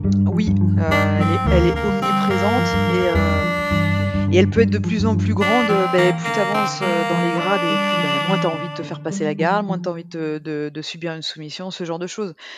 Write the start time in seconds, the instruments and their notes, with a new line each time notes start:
0.03 fingered electric bass G2, clean electric guitar G3
0.32 clean electric guitar F3
0.47 fingered electric bass G2
0.61 clean electric guitar F3
0.88 fingered electric bass G2, clean electric guitar G3, tenor saxophone D4
1.18 clean electric guitar F3, tenor saxophone C4
1.44 fingered electric bass D2, clean electric guitar E3, tenor saxophone A#3
1.73 clean electric guitar D3, tenor saxophone A#3, muted fingered electric bass stroke
1.88 fingered electric bass G3
2.02 clean electric guitar D3, tenor saxophone C4
2.29 fingered electric bass G2, clean electric guitar G3, tenor saxophone A#3
2.58 clean electric guitar F3
2.73 fingered electric bass G2
2.86 clean electric guitar F3
3.02 muted fingered electric bass stroke
3.14 fingered electric bass F2, clean electric guitar G3, tenor saxophone D4
3.43 clean electric guitar F3
3.58 muted fingered electric bass stroke
3.71 fingered electric bass G2, clean electric guitar E3
3.99 clean electric guitar D3
4.14 fingered electric bass G2
4.28 clean electric guitar D3
4.55 fingered electric bass G2, clean electric guitar G3
4.84 clean electric guitar F3
4.99 fingered electric bass G2
5.13 clean electric guitar F3
5.41 tenor saxophone D4, muted clean electric guitar stroke
5.69 clean electric guitar F3, tenor saxophone C4
5.98 clean electric guitar E3, tenor saxophone A#3
6.25 clean electric guitar D3, tenor saxophone A#3
6.54 clean electric guitar D3, tenor saxophone C4
6.82 clean electric guitar G3, tenor saxophone A#3
7.12 clean electric guitar F3
7.38 tenor saxophone D4, muted clean electric guitar stroke
7.70 clean electric guitar G3
7.97 clean electric guitar F3
8.26 clean electric guitar E3
8.53 clean electric guitar D3
8.83 clean electric guitar D3
9.10 clean electric guitar G3
9.39 clean electric guitar F3
9.68 clean electric guitar F3